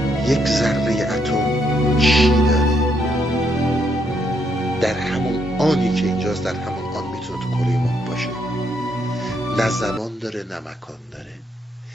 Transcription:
Already playing: C#2 E3 E4 A#4 C#5 F#5
0.15 E5
1.06 D2 B3 F#4 B4 F#5
2.01 A5
2.99 E1 E2 B3 E4 G4 B4 G5
3.52 D4
4.05 F#1 F#2 F#3 C#4 F#4 A#4 G5
5.17 F#3 C#4 F#4 A#4 F#5
6.51 G5
6.77 B5
7.01 A#5
7.28 B1 B2 B5
7.54 G5
7.80 F#3 D4 F#4 D5 A5
8.07 C#6
8.31 B1 B2 B5
8.83 F#3 D4 F#4 D5
9.30 B1 B2 D6
9.79 F#3 D4 F#4 D5 E6

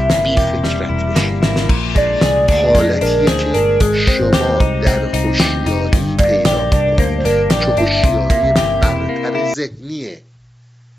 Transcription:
Already playing: C2 C3 G3 E4 G4 E5
0.10 G1 A#3, snare, clap, closed hi-hat
0.37 E1 G4, kick, closed hi-hat
0.64 G3, snare
0.89 E1 E4
1.15 G1 A#3, snare, clap
1.42 G#1 E4, snare
1.56 snare
1.69 A#1 A#2, kick, crash
1.95 G#3 D5, kick, closed hi-hat
2.21 C2 G#4, snare, closed hi-hat
2.48 D2 D4 D5, kick, closed hi-hat
2.75 F2 G#3, kick, closed hi-hat
3.01 A#1 D4 A#4, closed hi-hat
3.27 D2 G#4 C5, snare, closed hi-hat
3.54 G1 D4 A#4, closed hi-hat
3.80 G#1 G#3 G#4, kick, closed hi-hat
4.07 C4 C5, kick, closed hi-hat
4.21 G#1
4.33 D#2 G4, snare, closed hi-hat
4.60 C2 D#4, kick, closed hi-hat
4.87 C4, kick, closed hi-hat
5.13 C2 D#4, closed hi-hat
5.39 D2 G4, snare, closed hi-hat
5.66 F1 D#4, closed hi-hat
5.93 G1 G2, kick, closed hi-hat
6.18 A#3 D5, kick, clap, closed hi-hat
6.45 A#1 G4 D5, snare, clap, closed hi-hat
6.72 C2 D4 D5, kick, closed hi-hat
6.98 D2 A#3 C5, kick, closed hi-hat
7.18 C5
7.24 G1 D4 A#4, closed hi-hat
7.50 A#1 G4 D5, snare, clap, closed hi-hat
7.77 G1 D4 E5, closed hi-hat
8.03 C2 C3, kick, closed hi-hat
8.30 A#3, kick, clap, closed hi-hat
8.43 C2
8.56 G1 G4, snare, clap, closed hi-hat
8.82 E1 E4, kick, closed hi-hat
9.09 A#3
9.35 E4

